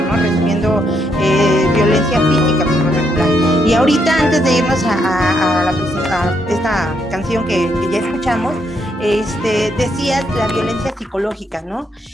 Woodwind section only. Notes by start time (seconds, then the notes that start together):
0.11 C4
1.12 D#4
1.89 F4
2.14 F#4
2.65 F4
2.91 D#4
3.16 A4
3.92 A4
4.18 C5
4.44 D#4
4.95 F4
5.21 F#4
5.97 G#4
6.22 A#4
6.48 C#4
7.23 F4
8.76 C4
9.26 C#4
9.39 D#4
9.77 C#4
10.27 F#4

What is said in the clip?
¿no? Recibiendo eh, violencia física por lo regular. Y ahorita, antes de irnos a, la, esta canción que, ya escuchamos, este, decías la violencia psicológica, ¿no?